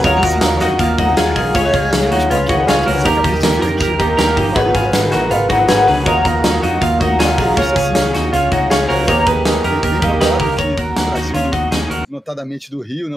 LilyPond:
<<
  \new Staff \with { instrumentName = "Synth keys" } { \time 4/4 \key ees \minor \tempo 4 = 159 <f' ges' ees''>8 <f' ges' ees''>8 <f' ges' ees''>8 <f' ges' ees''>8 <f' ges' ees''>8 <f' ges' ees''>8 <f' ges' aes'>8 <f' ges' ees''>8 | <f' aes' des''>8 <f' aes' des''>8 <f' aes' des''>8 <f' aes' des''>8 <f' aes' ces''>8 <f' aes' des''>8 <f' aes' des''>8 <f' aes' des''>8 | <ees' g' bes'>8 <ees' g' bes'>8 <ees' g' bes'>8 <ees' g' bes'>8 <ees' g' bes'>8 <ees' g' bes'>8 <ees' g' bes'>8 <ees' g' bes'>8 | <ges' aes' ces''>8 <ges' aes' ces''>8 <ges' aes' ces''>8 <ges' aes' bes'>8 <ges' aes' ces''>8 <ges' aes' des''>8 <ges' aes' ces''>8 <ges' aes' ces''>8 |
<f' ges' ees''>8 <f' ges' ees''>8 <f' ges' ees''>8 <f' ges' ees''>8 <f' ges' ees''>8 <f' ges' ees''>8 <f' ges' ees''>8 <f' ges' ees'' aes''>8 | <f' aes' des''>8 <f' aes' des''>8 <f' aes' des''>8 <f' aes' des''>8 <f' aes' des''>8 <f' aes' des''>8 <f' aes' des''>8 <f' aes' des''>8 | <g' bes' ees''>8 <g' bes' ees''>8 <g' bes' ees''>8 <g' bes' ees''>8 <g' bes' ees''>8 <g' bes' f''>8 <g' bes' ees''>8 <g' bes' ees''>8 | r1 | }
  \new Staff \with { instrumentName = "Clean electric guitar" } { \time 4/4 \key ees \minor <bes' des''>8 <ges' bes'>4 <ees' ges'>8 <bes f'>8 <ees' ges'>8 <f' aes'>8 <f' aes'>8 | <aes' des''>8 <f' aes'>4 <ees' ges'>8 <des' f'>8 <ees' ges'>8 <f' aes'>8 <ges' bes'>8 | <g' bes'>8 <ees' g'>4 <g' bes'>8 <g' bes'>8 <ees' g'>8 <g' bes'>8 <ees' g'>8 | <aes' ces''>8 <f' aes'>4 <ees' ges'>8 <ces' f'>8 <ees' ges'>8 <ees' aes'>8 <aes' ces''>8 |
<bes' des''>8 <ges' bes'>4 <ees' ges'>8 <bes f'>8 <ees' ges'>8 <f' aes'>8 <f' aes'>8 | <f' bes'>8 <f' aes'>4 <ees' ges'>8 <des' f'>8 <ees' ges'>8 <f' aes'>8 <ges' bes'>8 | <bes' des''>8 <aes' ces''>4 <g' bes'>8 <g' bes'>8 <ees' g'>8 <g' ces''>8 <g' bes'>8 | <bes' des''>8 <ges' bes'>4 <ees' ges'>8 <des' f'>8 <ees' ges'>8 <ees' aes'>8 <ges' bes'>8 | }
  \new Staff \with { instrumentName = "Twelve-string acoustic guitar" } { \time 4/4 \key ees \minor <ees ges ees' f' bes'>8 <ges ees' f' bes'>16 <ees' f' bes'>4.~ <ees' f' bes'>16 <ges ees' f' bes'>8 <ges ees' f' bes'>8 <ges ees' f' bes'>8 | <des aes des' f' des''>8 <aes des' f' des''>16 <des' f' des''>4.~ <des' f' des''>16 <aes des' f' des''>8 <aes des' f' des''>8 <aes des' f' des''>8 | <ees bes ees' g' bes'>8 <bes ees' g' bes'>16 <ees' g' bes'>4.~ <ees' g' bes'>16 <bes ees' g' bes'>8 <bes ees' g' bes'>8 <bes ees' g' bes'>8 | <aes, ees ges ces' ees' ces''>8 <ges ces' ees' ces''>16 <ges ces' ees' ces''>4.~ <ges ces' ees' ces''>16 <ges ces' ees' ces''>8 <ges ces' ees' ces''>8 <ges ces' ees' ces''>8 |
<ees ges ees' f' bes'>8 <ges ees' f' bes'>16 <ees' f' bes'>4.~ <ees' f' bes'>16 <ges ees' f' bes'>8 <ges ees' f' bes'>8 <ges ees' f' bes'>8 | <des aes des' f' des''>8 <aes des' f' des''>16 <des' f' des''>4.~ <des' f' des''>16 <aes des' f' des''>8 <aes des' f' des''>8 <aes des' f' des''>8 | <ees bes ees' g' bes'>8 <bes ees' g' bes'>16 <ees' g' bes'>4.~ <ees' g' bes'>16 <bes ees' g' bes'>8 <bes ees' g' bes'>8 <bes ees' g' bes'>8 | r1 | }
  \new Staff \with { instrumentName = "Fingered electric bass" } { \clef bass \time 4/4 \key ees \minor ees,8 ees,8 ees,8 f,8 ees,8 ees,8 ees,8 ces,8 | des,8 des,8 des,8 ees,8 des,8 des,8 des,8 des,8 | ees,8 ees,8 ees,8 f,8 ees,8 ees,8 ees,8 g,,8 | aes,,8 aes,,8 aes,,8 bes,,8 aes,,8 aes,,8 aes,,8 des,8 |
ees,8 ees,8 ees,8 f,8 ees,8 ees,8 ees,8 ces,8 | des,8 des,8 des,8 ees,8 des,8 des,8 des,8 des,8 | ees,8 ees,8 ees,8 f,8 ees,8 ees,8 ees,8 des,8 | ees,8 ees,8 ees,8 ees,8 ees,8 ees,8 ees,8 ees,8 | }
  \new DrumStaff \with { instrumentName = "Drums" } \drummode { \time 4/4 <hh bd>8 <hh bd>8 <hh sn>8 <hh sn>8 <hh bd>8 <hh bd>8 <hh sn>8 <hho bd>8 | <hh bd>8 <hh bd>8 <hh sn>8 hh8 hh8 <hh bd>8 <hh sn>8 hho8 | <hh bd>8 <hh bd>8 <hh sn>8 hh8 <hh bd>8 <hh bd>8 <hh sn>8 <hho bd>8 | <hh bd>8 <hh bd>8 <hh sn>8 <hh sn>8 hh8 <hh bd>8 <hh sn>8 hho8 |
<hh bd>8 <hh bd>8 <hh sn>8 hh8 <hh bd>8 <hh bd>8 <hh sn>8 <hho bd>8 | <hh bd>8 <hh bd>8 <hh sn>8 <hh sn>8 hh8 <hh bd>8 <hh sn>8 hho8 | <hh bd>8 <hh bd>8 <hh sn>8 hh8 <hh bd>8 <hh bd>8 <hh sn>8 <hho bd>8 | <hh bd>8 <hh bd>8 <hh sn>8 <hh sn>8 hh8 <hh bd>8 <hh sn>8 hh8 | }
>>